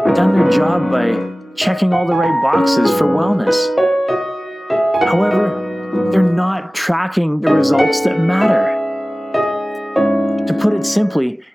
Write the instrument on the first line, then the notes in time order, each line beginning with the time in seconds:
upright piano
Already playing: G#4 E5
0.05 G#2 F#3 B3 C#4 D#4 A#4
0.36 G#2 F#3 B3 C#4 D#4 A#4
0.46 B4
1.61 D#5
1.92 F#5
2.11 G#5
2.23 A#5
2.53 C#4 A#4
2.85 G#2 F#3 B3 G#4
3.47 D#4 B4
3.78 F#4 C#5
4.08 F#4 D#5
4.70 G#4 E5
4.94 G#5
5.01 G#2 F#3 B3 A#4 F#5
5.31 F#4 D#5
5.93 G#2 F#3 B3
7.47 G#2 B3 C#4 G#4 D#5
7.73 F5
7.79 A4 F#5
8.41 G#4 E5
9.34 G#4 D#5
9.96 G#2 G#3 C#4 E4 C#5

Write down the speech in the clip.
done their job by checking all the right boxes for wellness however they're not tracking the results that matter to put it simply